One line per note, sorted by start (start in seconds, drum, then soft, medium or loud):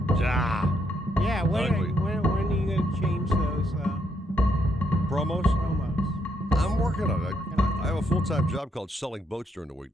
0.09 taiko loud
0.09 taiko low-mid loud
0.09 taiko mid medium
0.09 taiko high medium
0.09 high woodblock soft
0.36 taiko low-mid medium
0.36 taiko mid loud
0.51 taiko high soft
0.51 high woodblock soft
0.62 taiko low-mid medium
0.62 taiko mid medium
0.62 taiko high medium
0.62 high woodblock soft
0.90 high woodblock soft
1.07 taiko high medium
1.16 taiko medium
1.16 taiko high medium
1.16 high woodblock medium
1.43 taiko low-mid medium
1.43 taiko mid loud
1.60 taiko high medium
1.70 taiko low-mid loud
1.70 taiko mid medium
1.70 taiko high medium
1.70 high woodblock soft
1.97 taiko low-mid loud
1.97 taiko mid medium
1.97 high woodblock soft
2.14 taiko high medium
2.24 taiko loud
2.24 taiko low-mid loud
2.24 taiko mid medium
2.24 taiko high medium
2.24 high woodblock medium
2.50 taiko low-mid medium
2.50 taiko mid loud
2.68 taiko high medium
2.77 taiko low-mid medium
2.77 taiko mid medium
2.77 taiko high medium
2.77 high woodblock soft
2.93 taiko low-mid medium
2.93 taiko mid medium
3.03 taiko low-mid loud
3.03 taiko mid loud
3.03 high woodblock soft
3.23 taiko high medium
3.30 taiko medium
3.30 taiko low-mid medium
3.30 taiko mid medium
3.30 taiko high medium
3.30 high woodblock medium
3.57 taiko low-mid medium
3.57 taiko mid medium
3.73 taiko low-mid medium
3.73 taiko mid medium
3.85 taiko high medium
3.85 high woodblock soft
4.29 taiko high soft
4.38 taiko medium
4.38 taiko low-mid medium
4.38 taiko mid medium
4.38 taiko high medium
4.38 high woodblock medium
4.54 taiko low-mid medium
4.54 taiko mid medium
4.65 taiko low-mid medium
4.65 taiko mid medium
4.81 taiko low-mid medium
4.81 taiko mid medium
4.81 taiko high soft
4.81 high woodblock soft
4.92 taiko low-mid medium
4.92 taiko mid medium
4.92 taiko high medium
4.92 high woodblock soft
5.18 taiko low-mid medium
5.18 taiko mid medium
5.18 taiko high soft
5.18 high woodblock soft
5.34 taiko low-mid medium
5.34 taiko mid medium
5.34 taiko high medium
5.44 taiko medium
5.44 taiko low-mid medium
5.44 taiko mid medium
5.44 taiko high medium
5.44 high woodblock medium
5.71 taiko low-mid medium
5.71 taiko mid medium
5.88 taiko low-mid medium
5.88 taiko mid medium
5.88 taiko high soft
5.98 taiko high medium
5.98 high woodblock soft
6.25 high woodblock soft
6.40 taiko high medium
6.51 taiko loud
6.51 taiko low-mid medium
6.51 taiko mid loud
6.51 taiko high medium
6.51 high woodblock medium
6.78 taiko low-mid medium
6.78 taiko mid medium
6.94 high woodblock soft
7.05 taiko low-mid medium
7.05 taiko mid medium
7.05 taiko high medium
7.05 high woodblock soft
7.32 high woodblock soft
7.47 taiko high medium
7.58 taiko medium
7.58 taiko high medium
7.58 high woodblock medium
7.85 taiko low-mid medium
7.85 taiko mid loud
8.01 taiko high medium
8.11 taiko low-mid loud
8.11 taiko mid medium
8.11 taiko high medium
8.11 high woodblock soft
8.38 taiko low-mid medium
8.38 taiko mid medium
8.38 high woodblock soft
8.55 taiko high medium